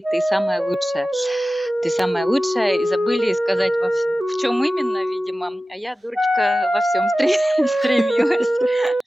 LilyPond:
\new Staff \with { instrumentName = "Clarinet" } { \time 3/4 \key ges \major \tempo 4 = 60 ees''8 des''8 ces''8 bes'8 ges'8 aes'8 | bes'4 ges'4. r8 | ges''8 f''8 ees''8 des''8 bes'8 ces''8 | }